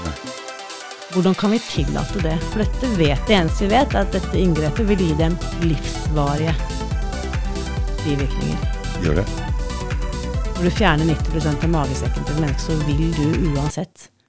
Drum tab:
CC |----------------|x---------------|----------------|----------------|
HH |xxoxxxoxxxoxxxox|xxoxxxoxxooxxxox|xxoxxxoxxxoxxxox|xxoxxxoxxooxxxox|
CP |----------------|----x-------xx--|----x-------x---|----x-------xx--|
BD |----------------|o---o---o---o---|o---o---o---o---|o---o---o---o---|

CC |----------------|----------------|----------------|----------------|
HH |xxoxxxoxxxoxxxox|xxoxxxoxxooxxxox|xxoxxxoxxxoxxxox|xxoxxxoxxooxxxox|
CP |----x-------x---|----x-------xx--|----x-------x---|----x-------xx--|
BD |o---o---o---o---|o---o---o---o---|o---o---o---o---|o---o---o---o---|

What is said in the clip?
Nei. Hvordan kan vi tillate det? For dette vet, det eneste vi vet, er at dette inngrepet vil gi dem livsvarige bivirkninger. Gjør det? Når du fjerner 90% av magesekken til et menneske, så vil du uansett,